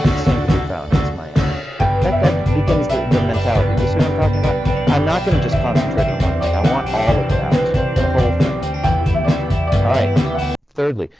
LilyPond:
<<
  \new Staff \with { instrumentName = "Upright piano" } { \time 4/4 \key g \major \tempo 4 = 136 fis''2. r4 | g''8. e''16 d''4 d''8 e''4 d''8 | b'8 b'4 r2 r8 | r8 e''8 e''8 e''4 d''8 fis''8. e''16 |
d''8 c''8 b'8 c''8 c''8 d''4 r8 | g''8. e''16 d''4 d''8 e''4 fis''8 | }
  \new Staff \with { instrumentName = "String machine" } { \time 4/4 \key g \major <fis' a' d'' a''>1 | r1 | r1 | r1 |
r1 | r1 | }
  \new Staff \with { instrumentName = "Clean electric guitar" } { \time 4/4 \key g \major r1 | b8 d'8 b8 d'8 b8 d'8 g'8 d'8 | b8 d'8 b8 c'16 d'16 b8 c'16 d'16 g'8 d'8 | e8 d'8 c'8 c'16 d'16 c'8 c'16 d'16 g'8 d'8 |
e8 d'8 c'8 d'8 c'8 d'8 g'8 c'16 d'16 | e8 e'8 b8 e'8 b8 d'16 e'16 g'8 e'8 | }
  \new Staff \with { instrumentName = "Clean electric guitar" } { \time 4/4 \key g \major <d a d' fis' a'>8 <d' fis' a'>8 <d a d' fis' a'>8 r8 <a d' fis' a'>8 r8 <d a d' fis' a'>8 r8 | <g, d g d' g' b'>8 <g d' g' b'>8 <g, d g d' g' b'>8 <g d' g' b'>8 <g d' g' b'>8 <g d' g' b'>8 <g, d g d' g' b'>8 <g d' g' b'>8 | <g, d g d' g' b'>8 <g d' g' b'>8 <g, d g d' g' b'>8 <g d' g' b'>8 <g d' g' b'>8 <g d' g' b'>8 <g, d g d' g' b'>8 <g d' g' b'>8 | <c e g c' d' g'>8 <g c' d' g'>8 <c e g c' d' g'>8 <g c' d' g'>8 <g c' d' g'>8 <g c' d' g'>8 <c e g c' d' g'>8 <g c' d' g'>8 |
<c e g c' d' g'>8 <g c' d' g'>8 <c e g c' d' g'>8 <g c' d' g'>8 <g c' d' g'>8 <g c' d' g'>8 <c e g c' d' g'>8 <g c' d' g'>8 | <e g b e' g'>8 <b e' g'>8 <e g b e' g'>8 <b e' g'>8 <g b e' g'>8 <b e' g'>8 <e g b e' g'>8 <b e' g'>8 | }
  \new Staff \with { instrumentName = "Fingered electric bass" } { \clef bass \time 4/4 \key g \major d,8 d,8 d,8 r8 d,8 r8 d,8 r8 | g,,8. fis,,8. g,,8 b,,8 b,,8 fis,,8 fis,,8 | g,,8. fis,,8. g,,8 b,,8 b,,8 fis,,8 b,,8 | c,8. b,,8. c,8 e,8 e,8 b,,8 b,,8 |
c,8. b,,8. c,8 e,8 e,8 b,,8 d,8 | e,8. d,8. e,8 g,8 g,8 d,8 d,8 | }
  \new DrumStaff \with { instrumentName = "Drums" } \drummode { \time 4/4 <cymc bd sn>8 <bd sn>8 <bd sn>4 <bd sn>4 <cymc bd sn>4 | <hh bd>8 <hh bd>8 <hh sn>8 <hh bd>8 <hh bd>8 hh8 <hh sn>8 hho8 | <hh bd>8 <hh bd>8 <hh sn>8 <hh bd>8 <hh bd>8 <hh bd>8 <hh sn>8 hho8 | <hh bd>8 <hh bd>8 <hh sn>8 <hh bd>8 <hh bd>8 hh8 <hh sn>8 hho8 |
<hh bd>8 <hh bd>8 <hh sn>8 <hh bd>8 <hh bd>8 <hh bd sn>8 <hh sn>8 hh8 | <hh bd>8 <hh bd>8 <hh sn>8 <hh bd>8 <hh bd>8 hh8 <hh sn>8 hho8 | }
>>